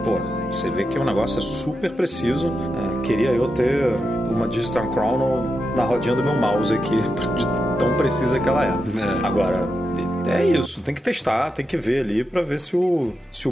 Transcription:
0.00 0.79 C2 soft
0.00 0.85 F3 soft
0.00 0.18 A3 soft
0.00 0.85 F4 soft
0.00 1.80 C5 medium
0.19 0.79 A3 soft
0.83 1.46 C2 soft
0.83 1.80 G3 soft
0.83 1.15 E4 soft
0.83 1.79 E4 soft
1.15 1.46 D4 soft
1.46 1.61 D2 soft
1.46 2.10 C4 soft
2.11 2.76 E2 soft
2.11 3.40 G3 soft
2.11 3.38 C4 soft
2.11 3.38 E4 soft
2.11 2.71 G4 soft
2.75 3.39 C2 soft
2.75 3.08 D5 soft
3.06 3.38 C5 soft
3.36 4.02 D2 soft
3.36 4.63 F3 soft
3.36 4.63 A#3 soft
3.36 4.62 F4 soft
3.36 4.00 A#4 soft
4.00 4.63 A#1 soft
4.00 4.33 E5 medium
4.31 4.63 D5 soft
4.62 5.87 C2 soft
4.62 5.26 C3 soft
4.62 5.09 C4 soft
4.62 5.25 E4 soft
4.62 5.30 A4 medium
5.25 5.91 C3 soft
5.25 5.91 C4 soft
5.25 5.91 E4 soft
5.25 5.58 E5 medium
5.58 5.89 C5 medium
5.90 7.12 A#1 soft
5.90 6.52 D3 soft
5.90 6.52 G3 soft
5.90 6.52 D4 soft
5.90 6.56 A#4 medium
6.52 7.17 D3 soft
6.52 7.17 G3 soft
6.52 7.13 D4 soft
6.52 6.86 G4 medium
6.85 7.15 F4 medium
7.15 7.76 B1 medium
7.15 8.39 F3 medium
7.15 8.41 G#3 medium
7.15 8.41 D4 medium
7.15 7.76 F4 medium
7.77 8.40 D2 soft
7.77 8.09 C5 medium
8.08 8.39 B4 medium
8.38 8.80 C2 medium
8.38 8.80 F3 medium
8.38 8.80 A3 medium
8.38 8.80 C4 soft
8.38 8.79 A4 medium
9.01 9.62 C2 soft
9.01 9.68 E3 soft
9.01 9.67 A#3 soft
9.01 9.62 C4 soft
9.01 9.35 G4 medium
9.34 9.68 E4 medium
9.65 10.66 F2 soft
9.65 10.66 F3 soft
9.65 10.23 A3 soft
9.65 10.66 C4 soft
9.65 10.66 F4 medium
10.30 10.66 F3 soft

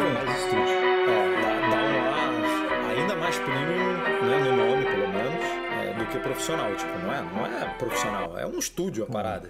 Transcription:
0.00 0.27 G3 medium
0.00 0.26 D5 medium
0.00 0.08 D5 medium
0.00 0.08 B5 medium
0.00 taiko low medium
0.26 0.35 B1 medium
0.26 0.35 B2 medium
0.26 1.33 F#3 medium
0.26 1.32 F#4 loud
0.26 0.35 D#5 medium
0.26 1.35 F#5 medium
0.26 0.34 B5 medium
0.26 taiko medium
0.54 0.62 B1 medium
0.54 0.62 B2 medium
0.54 0.63 D#5 medium
0.54 0.63 B5 medium
0.81 0.89 B1 medium
0.81 0.89 B2 medium
0.81 0.90 D#5 medium
0.81 0.90 B5 medium
1.08 1.16 B1 medium
1.08 1.16 B2 medium
1.08 1.17 D#5 medium
1.08 1.17 B5 medium
1.34 1.43 B1 medium
1.34 1.43 B2 medium
1.34 2.16 A3 medium
1.34 2.16 E4 loud
1.34 1.44 D#5 medium
1.34 2.16 E5 medium
1.34 1.44 B5 medium
1.61 1.70 B1 medium
1.61 1.70 B2 medium
1.61 1.69 D#5 medium
1.61 1.69 B5 medium
1.88 1.97 B1 medium
1.88 1.97 B2 medium
1.88 1.96 D#5 medium
1.88 1.96 B5 medium
2.15 2.24 B1 medium
2.15 2.24 B2 medium
2.15 2.43 B3 medium
2.15 2.69 D#4 medium
2.15 2.23 D#5 medium
2.15 2.69 D#5 medium
2.15 2.24 B5 medium
2.15 taiko medium
2.43 2.51 B1 medium
2.43 2.51 B2 medium
2.43 2.69 G3 medium
2.43 2.51 D#5 medium
2.43 2.51 B5 medium
2.69 2.78 B1 medium
2.69 2.78 B2 medium
2.69 3.24 F#3 medium
2.69 3.23 B3 medium
2.69 3.24 B4 medium
2.69 2.78 D#5 medium
2.69 2.77 B5 medium
2.97 3.05 B1 medium
2.97 3.05 B2 medium
2.97 3.05 D#5 medium
2.97 3.05 B5 medium
3.22 3.32 B1 medium
3.22 3.31 B2 medium
3.22 3.50 G3 medium
3.22 4.04 B3 loud
3.22 4.04 B4 medium
3.22 3.31 D#5 medium
3.22 3.30 B5 medium
3.50 3.59 B1 medium
3.50 3.59 B2 medium
3.50 3.78 F#3 medium
3.50 3.58 D#5 medium
3.50 3.58 B5 medium
3.77 3.86 B1 medium
3.77 3.87 B2 medium
3.77 4.60 G3 medium
3.77 3.85 D#5 medium
3.77 3.85 B5 medium
4.04 4.14 D#2 medium
4.04 5.15 G4 loud
4.04 4.12 D#5 medium
4.04 5.14 G5 medium
4.04 4.12 A#5 medium
4.04 taiko medium
4.32 4.41 D#2 medium
4.32 4.40 D#5 medium
4.32 4.40 A#5 soft
4.58 4.68 D#2 medium
4.58 4.87 A#3 medium
4.58 4.66 D#5 medium
4.58 4.66 A#5 medium
4.85 4.95 D#2 medium
4.85 5.14 A3 medium
4.85 4.94 D#5 medium
4.85 4.93 A#5 soft
5.13 5.22 D#2 medium
5.13 5.41 A#3 medium
5.13 5.97 F4 medium
5.13 5.21 D#5 soft
5.13 5.95 F5 medium
5.13 5.21 A#5 soft
5.41 5.49 D#2 medium
5.41 5.50 D#2 soft
5.41 5.69 C4 medium
5.41 5.49 D#5 soft
5.41 5.49 A#5 soft
5.69 5.77 D#2 medium
5.69 5.78 D#2 soft
5.69 5.97 A#3 soft
5.69 5.78 D#5 soft
5.69 5.78 A#5 soft
5.96 6.05 E1 soft
5.96 6.05 E2 medium
5.96 7.60 G3 soft
5.96 7.60 E4 medium
5.96 6.05 B4 soft
5.96 7.08 E5 medium
5.96 6.06 G5 soft
5.96 taiko medium
6.24 6.33 E1 soft
6.24 6.33 E2 soft
6.24 6.32 B4 soft
6.24 6.32 G5 soft
6.51 6.60 E1 soft
6.51 6.61 E2 soft
6.51 6.59 B4 soft
6.51 6.60 G5 soft
6.79 6.88 E1 soft
6.79 6.89 E2 soft
6.79 6.87 B4 soft
6.79 6.87 G5 soft
7.07 7.15 E1 medium
7.07 7.16 E2 soft
7.07 7.87 A4 medium
7.07 7.15 B4 soft
7.07 7.15 G5 soft
7.07 taiko low-mid medium
7.35 7.43 E1 soft
7.35 7.44 E2 soft
7.35 7.44 B4 soft
7.35 7.43 G5 soft
7.35 taiko high medium
7.63 7.71 E1 soft
7.63 7.72 E2 soft
7.63 7.72 B4 soft
7.63 7.71 G5 soft
7.63 taiko low medium
7.91 7.99 B1 soft
7.91 7.99 B2 soft
7.91 8.17 B3 soft
7.91 8.26 D4 soft
7.91 8.17 D4 soft
7.91 8.26 F#4 soft
7.91 8.17 F#4 soft
7.91 8.17 B4 soft
7.91 8.26 B4 medium
7.91 taiko medium
8.18 8.26 B1 soft
8.18 8.26 B2 soft
8.18 8.26 B3 soft
8.18 8.26 D4 soft
8.18 8.26 F#4 soft

